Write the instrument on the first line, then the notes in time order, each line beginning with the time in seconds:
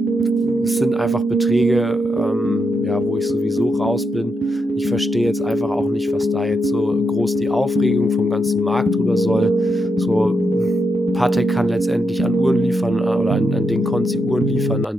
steel tongue drum
0.07 A#4
0.20 A#3 C#4
0.48 A#4
0.64 A#3
0.77 A#4
1.05 A#3
1.33 A#3 A#4
1.48 C#4
1.61 A#3 A#4
1.76 A#3
1.89 A#4
2.04 A#3
2.17 C#4 G#4
2.45 G#3 C#4
2.60 G#4
2.73 C#4
2.89 G#4
3.01 C#4
3.17 G#4
3.29 C#4
3.57 C#4 G#4
3.73 G#3
3.86 C#4 G#4
4.13 C#4
4.41 C#4
4.69 G#4
4.84 G#3
4.97 G#4
5.25 C#4
5.40 G#4
5.52 C#4
5.68 G#4
5.80 C#4
5.95 C#4
6.08 G#4
6.23 G#3
6.51 G#4
6.64 C#4
6.79 G#4
6.92 G#3
7.19 G#4
7.35 C#4
7.47 G#4
7.75 G#3 C#4
7.91 G#4
8.03 C#4
8.19 G#4
8.46 G#3
8.58 G#4
8.73 G#3
8.86 F#3 C#4
9.14 A#4
9.29 A#3
9.42 A#4
9.69 C#4
9.85 G#4
9.97 F#3 C#4
10.12 G#4
10.25 F#3
10.40 C#4
10.52 A#4
10.67 A#3
10.95 A#4
11.08 F#3 C#4
11.23 A#4
11.35 A#3
11.63 A#4
11.79 C#4
11.91 A#4
12.19 F#3 A#3
12.34 A#4
12.47 F#3 C#4
12.62 A#4
12.89 A#3
13.03 A#4
13.17 A#3
13.30 C#3 C#4
13.58 G#4
13.73 G#3
13.86 G#4
14.14 C#4
14.28 G#4
14.41 C#3 C#4
14.56 G#4
14.68 C#3